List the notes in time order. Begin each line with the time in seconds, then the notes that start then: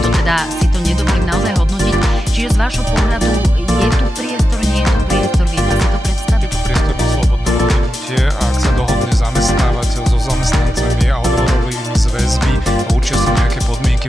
Already playing: F4, impact
0.00 A#1 A#2 A#3 F4 A4 D5 A5, closed hi-hat, shaker
0.14 C3 A#3 F4 A4 D5, kick, snare, clap, closed hi-hat, tambourine, shaker
0.27 snare
0.38 D#4, open hi-hat, tambourine, shaker
0.49 G5, closed hi-hat, shaker
0.61 kick, closed hi-hat, tambourine, shaker
0.74 C5, closed hi-hat, open hi-hat
0.85 C2, open hi-hat, tambourine, shaker
0.98 closed hi-hat, shaker
1.08 G2 A#3 D#4 G4 C5, kick, snare, clap, closed hi-hat, tambourine, shaker
1.22 closed hi-hat
1.32 G1 G2 A#3 F4 G4 D5, open hi-hat, tambourine, shaker
1.45 snare, closed hi-hat, shaker
1.56 kick, closed hi-hat, tambourine, shaker
1.69 open hi-hat
1.75 D5
1.79 G1 G2 A#3 F4 G4 D5, open hi-hat, tambourine, shaker
1.92 G1 G2 A#3 F4 G4 D5, clap, closed hi-hat, shaker
2.03 D#3 A#3 F4 G4 D5, kick, snare, clap, closed hi-hat, tambourine, shaker
2.16 snare
2.27 D#4, kick, open hi-hat, tambourine, shaker
2.40 closed hi-hat, shaker
2.50 kick, closed hi-hat, tambourine, shaker
2.74 D#1, snare, open hi-hat, tambourine, shaker
2.87 D#1, closed hi-hat, shaker
2.97 D#3 A#3 D#4 G4 D5, kick, snare, clap, closed hi-hat, tambourine, shaker
3.11 snare, closed hi-hat
3.21 A#1 A#2 A#3 D#4 G4 D5, snare, open hi-hat, tambourine, shaker
3.34 snare, closed hi-hat, shaker
3.45 F4, kick, closed hi-hat, tambourine, shaker
3.68 A#1 A#2 A#3 F4 A4 D5, open hi-hat, tambourine, shaker
3.78 A#1 A#2 F4 A4 D5 A5, closed hi-hat
3.82 A#3, shaker
3.92 C3 A#3 F4 A4 D5, kick, snare, clap, closed hi-hat, tambourine, shaker
4.05 snare
4.16 D#4, open hi-hat, tambourine, shaker
4.29 closed hi-hat, shaker
4.39 C5, kick, closed hi-hat, tambourine, shaker
4.52 closed hi-hat, open hi-hat
4.59 G5
4.63 C2, open hi-hat, tambourine, shaker
4.76 closed hi-hat, shaker
4.86 G2 A#3 D#4 G4 C5, kick, snare, clap, closed hi-hat, tambourine, shaker
5.00 closed hi-hat
5.10 G1 G2 A#3 F4 G4 D5, open hi-hat, tambourine, shaker
5.23 snare, closed hi-hat, shaker
5.34 kick, closed hi-hat, tambourine, shaker
5.47 D5, open hi-hat
5.57 G1 G2 A#3 F4 G4 D5, open hi-hat, tambourine, shaker
5.70 G1 G2 A#3 F4 G4 D5, clap, closed hi-hat, shaker
5.81 D#3 A#3 F4 G4 D5, kick, snare, clap, closed hi-hat, tambourine, shaker
5.94 snare
6.05 D#4, kick, open hi-hat, tambourine, shaker
6.18 closed hi-hat, shaker
6.28 kick, closed hi-hat, tambourine, shaker
6.41 closed hi-hat
6.52 D#1, open hi-hat, shaker
6.65 D#1, closed hi-hat, shaker
6.75 D#3 A#3 D#4 G4 D5, kick, snare, clap, closed hi-hat, tambourine, shaker
6.89 snare, closed hi-hat
6.99 A#1 A#2 A#3 D#4 G4 D5, snare, open hi-hat, tambourine, shaker
7.12 snare, closed hi-hat, shaker
7.23 F4, kick, closed hi-hat, tambourine, shaker
7.46 A#1 A#2 A#3 F4 A4 D5, open hi-hat, tambourine, shaker
7.56 A#1 A#2 A#3 F4 A4 D5 A5
7.60 closed hi-hat, shaker
7.70 C3 A#3 A4 D5, kick, snare, clap, closed hi-hat, tambourine, shaker
7.83 snare
7.94 D#4, open hi-hat, tambourine, shaker
8.07 closed hi-hat, shaker
8.15 C5 G5, kick, closed hi-hat, tambourine, shaker
8.30 closed hi-hat, open hi-hat
8.41 C2, open hi-hat, tambourine, shaker
8.54 closed hi-hat, shaker
8.64 G2 A#3 D#4 G4 C5, kick, snare, clap, closed hi-hat, tambourine, shaker
8.78 closed hi-hat
8.88 G1 G2 A#3 F4 G4 D5, open hi-hat, tambourine, shaker
9.01 snare, closed hi-hat, shaker
9.11 D5, kick, closed hi-hat, tambourine, shaker
9.25 open hi-hat
9.35 G1 G2 A#3 F4 G4 D5, open hi-hat, tambourine, shaker
9.48 G1 G2 A#3 F4 G4 D5, clap, closed hi-hat, shaker
9.59 D#3 G4 D5, kick, snare, clap, closed hi-hat, tambourine, shaker
9.72 snare
9.82 D#4, kick, open hi-hat, tambourine, shaker
9.96 closed hi-hat, shaker
10.06 kick, closed hi-hat, tambourine, shaker
10.30 D#1, snare, open hi-hat, tambourine, shaker
10.43 D#1, closed hi-hat, shaker
10.53 D#3 A#3 D#4 G4 D5, kick, snare, clap, closed hi-hat, tambourine, shaker
10.67 snare, closed hi-hat
10.77 A#1 A#2 A#3 D#4 G4 D5, snare, open hi-hat, tambourine, shaker
10.90 snare, closed hi-hat, shaker
11.01 F4, kick, closed hi-hat, tambourine, shaker
11.24 A#1 A#2 A#3 F4 A4 D5, open hi-hat, tambourine, shaker
11.33 A5
11.37 A#1 A#2 A#3 F4 A4 D5, closed hi-hat, shaker
11.48 C3 A#3 F4 A4 D5, kick, snare, clap, closed hi-hat, tambourine, shaker
11.61 snare
11.72 D#4, open hi-hat, tambourine, shaker
11.85 closed hi-hat, shaker
11.95 kick, closed hi-hat, tambourine, shaker
12.08 C5, closed hi-hat, open hi-hat
12.15 G5
12.19 C2, open hi-hat, tambourine, shaker
12.32 closed hi-hat, shaker
12.42 G2 A#3 D#4 G4 C5, kick, snare, clap, closed hi-hat, tambourine, shaker
12.56 closed hi-hat
12.66 G1 G2 A#3 F4 G4 D5, snare, open hi-hat, tambourine, shaker
12.79 snare, closed hi-hat, shaker
12.90 D5, kick, closed hi-hat, tambourine, shaker
13.03 snare, open hi-hat, tambourine
13.13 G1 G2 A#3 F4 G4 D5, snare, open hi-hat, tambourine, shaker
13.26 G1 G2 A#3 F4 G4 D5, snare, clap, closed hi-hat, shaker
13.36 D#3 A#3 F4 G4 D5, kick, snare, clap, closed hi-hat, tambourine, shaker
13.50 snare, closed hi-hat, tambourine
13.60 D#4, kick, snare, open hi-hat, shaker
13.74 snare, closed hi-hat, tambourine, shaker
13.84 A#4, kick, snare, closed hi-hat, tambourine, swell, shaker
13.97 closed hi-hat